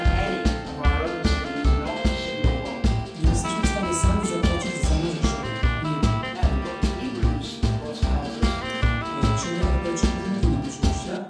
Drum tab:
CC |----------------|----------------|----------------|x---------------|
HH |----p-------p---|----p-------p---|----p-------p---|----p-------p---|
SD |o-o-o-o-o-o-o-oo|o-ooo-o-o-o-o-oo|o-ooo-o-o-o-o-o-|o-ooo-ooo-o-o-oo|
BD |o---o---o---o---|o---o---o---o---|o---o---o---o---|o---o---o---o---|

CC |----------------|----------------|----------------|
HH |----p-------p---|----p-------p---|----p-------p---|
SD |o-o-o-ooo-o-o-oo|o-ooo-ooo-o-o-oo|o-o-o-ooo-o-o-oo|
BD |o---o---o---o---|o---o---o---o---|o---o---o---o---|